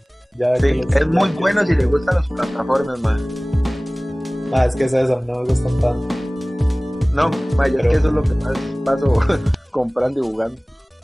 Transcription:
0.58 F#3 B3 D4 A4, kick, closed hi-hat
0.89 kick, closed hi-hat
1.20 snare, closed hi-hat
1.51 closed hi-hat
1.71 kick
1.80 kick, closed hi-hat
2.11 kick, closed hi-hat
2.30 F#3 B3 D4 A4
2.43 snare, closed hi-hat
2.75 closed hi-hat
3.03 E3 A3 C#4 G#4, kick, closed hi-hat
3.36 closed hi-hat
3.53 kick
3.65 snare, closed hi-hat
3.96 closed hi-hat
4.25 closed hi-hat
4.46 snare
4.56 kick, closed hi-hat
4.74 E3 A3 C#4 G#4
5.48 B1 F#3 B3 D4 A4, kick, closed hi-hat
5.79 kick, closed hi-hat
6.10 snare, closed hi-hat
6.41 closed hi-hat
6.61 kick
6.70 closed hi-hat
7.01 A1, kick, closed hi-hat
7.20 F#3 B3 D4 A4, closed hi-hat
7.32 snare, closed hi-hat
7.52 kick
7.65 closed hi-hat
7.83 A#1, kick
7.93 A1 E3 A3 C#4 G#4, kick, closed hi-hat
8.24 A1, kick, closed hi-hat
8.55 snare, closed hi-hat
8.86 closed hi-hat
9.06 G#1, kick
9.15 kick, closed hi-hat
9.36 snare
9.46 F#1, kick, closed hi-hat

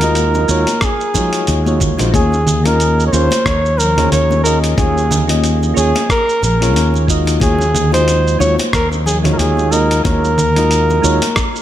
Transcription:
Already playing: D#2 A#4
0.01 G#3 D#4 F4 F#4 D#5, closed hi-hat, high bongo, high conga, shaker
0.15 closed hi-hat, shaker
0.34 high bongo, shaker
0.48 D#2 G#3 D#4 F4 F#4 C#5, shaker
0.67 closed hi-hat, high conga, shaker
0.81 G#4, kick, cross-stick, closed hi-hat, high bongo, shaker
1.01 shaker
1.14 G#3 D#4 F4 F#4 C#5, kick, high bongo, high conga, low conga, shaker
1.33 closed hi-hat, shaker
1.47 D#2, closed hi-hat, shaker
1.65 G#3 D#4 F4 F#4 C#5, high bongo, high conga, shaker
1.80 kick, low conga, shaker
1.97 A#1 G#3 D#4 F4 F#4 C5, closed hi-hat, high bongo, shaker
2.12 D#2 A#3 C#4 F4 G#4 C#5, kick, closed hi-hat, high conga, shaker
2.32 high bongo, shaker
2.47 low conga, shaker
2.64 A#3 C#4 F4 G#4 A#4 D#5, closed hi-hat, high bongo, high conga, shaker
2.80 closed hi-hat, shaker
3.00 shaker
3.07 C#5
3.12 D#2 A#3 C#4 F4 G#4 C5 C#5, high bongo, shaker
3.31 closed hi-hat, high conga, shaker
3.46 D#2 C#5, kick, cross-stick, closed hi-hat, high bongo, shaker
3.66 shaker
3.78 A#4, high conga, low conga, shaker
3.97 A#3 C#4 F4 G#4 C#5, closed hi-hat, high bongo, low conga, shaker
4.12 D#2 C#5, closed hi-hat, shaker
4.31 high bongo, high conga, shaker
4.43 A#3 C#4 F4 G#4 A#4 D#5, shaker
4.64 closed hi-hat, shaker
4.76 D#2 A#3 C#4 F4 G#4 C#5, kick, closed hi-hat, high bongo, high conga, shaker
4.97 shaker
5.11 high bongo, low conga, shaker
5.27 A#3 C#4 F4 G#4 D#5, closed hi-hat, high conga, shaker
5.44 closed hi-hat, shaker
5.63 high bongo, shaker
5.74 D#2 A#3 C#4 F4 G#4 C#5, shaker
5.95 closed hi-hat, high bongo, high conga, shaker
6.10 A#4, kick, cross-stick, closed hi-hat, shaker
6.29 shaker
6.42 A#1 A#4, high bongo, high conga, low conga, shaker
6.60 A#3 C#4 F4 G#4 C#5, closed hi-hat, shaker
6.74 D#2, closed hi-hat, high bongo, shaker
6.94 high conga, shaker
7.07 G#3 D#4 F4 F#4 D#5, kick, shaker
7.26 closed hi-hat, high bongo, shaker
7.40 D#2 G#3 D#4 F4 F#4 G#4 C#5, kick, closed hi-hat, high conga, shaker
7.59 high bongo, shaker
7.75 low conga, shaker
7.91 G#3 D#4 F4 F#4 C5 D#5, closed hi-hat, high conga, shaker
8.08 closed hi-hat, high bongo, shaker
8.27 shaker
8.39 D#2 G#3 D#4 F4 F#4 C#5, high bongo, shaker
8.59 closed hi-hat, high conga, shaker
8.73 D#2 A#4, kick, cross-stick, closed hi-hat, shaker
8.92 high bongo, shaker
9.06 G#4, high conga, low conga, shaker
9.23 G#3 D#4 F4 F#4 C#5, closed hi-hat, high bongo, low conga, shaker
9.33 A#4
9.38 D#2 G#4, closed hi-hat, shaker
9.57 high conga, shaker
9.70 G#3 D#4 F4 F#4 A#4 D#5, high bongo, shaker
9.91 closed hi-hat, shaker
10.03 D#2 G#3 D#4 F4 F#4 A#4 C#5, kick, closed hi-hat, high bongo, high conga, shaker
10.24 shaker
10.38 low conga, shaker
10.55 G#3 D#4 F4 F#4 D#5, closed hi-hat, high bongo, high conga, shaker
10.71 closed hi-hat, shaker
10.90 high bongo, shaker
11.02 D#2 G#3 D#4 F4 F#4 C#5, shaker
11.22 closed hi-hat, high conga, shaker
11.36 kick, cross-stick, closed hi-hat, high bongo, shaker
11.56 shaker

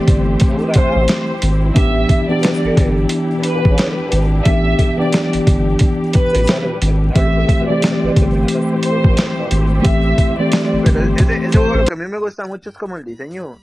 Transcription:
Already playing: E3 A3 C4 E4 G4 C5
0.07 G1, kick, closed hi-hat
0.40 kick, closed hi-hat
0.74 C5, kick, closed hi-hat
0.95 A1
1.08 snare, closed hi-hat
1.42 G#1, closed hi-hat
1.74 A1 E3 B3 D4 G4 E5, kick, closed hi-hat
2.09 kick, closed hi-hat
2.29 E3 B3 D4 G4 D5
2.43 snare, closed hi-hat
2.64 G1
2.77 G1, kick, closed hi-hat
3.09 closed hi-hat
3.43 B4, closed hi-hat
3.65 A1, kick
3.78 snare, closed hi-hat
4.12 G#1, closed hi-hat
4.45 A1 E3 B3 D4 G4 E5, kick, closed hi-hat
4.79 kick, closed hi-hat
4.97 E3 B3 D4 G4 D5
5.13 snare, closed hi-hat
5.33 G1, closed hi-hat
5.47 G1, kick, closed hi-hat
5.79 kick, closed hi-hat
6.13 B4, kick, closed hi-hat
6.35 A1, closed hi-hat
6.47 snare, closed hi-hat
6.81 G#1, closed hi-hat
7.15 A1 E3 A3 C4 E4 G4 C5 E5, kick, closed hi-hat
7.49 kick, closed hi-hat
7.68 E3 A3 C4 G4 D5
7.82 snare, closed hi-hat
8.03 G1
8.16 G1, kick, closed hi-hat
8.48 closed hi-hat
8.83 C5, closed hi-hat
9.04 A1, kick
9.17 snare, closed hi-hat
9.51 G#1, closed hi-hat
9.81 E3 A3 C4 G4 E5
9.85 A1, kick, closed hi-hat
10.18 kick, closed hi-hat
10.39 E3 A3 C4 G4 D5
10.52 snare, closed hi-hat
10.72 G1
10.86 G1, kick, closed hi-hat
11.18 kick, closed hi-hat
11.52 C5, kick, closed hi-hat
11.74 A1

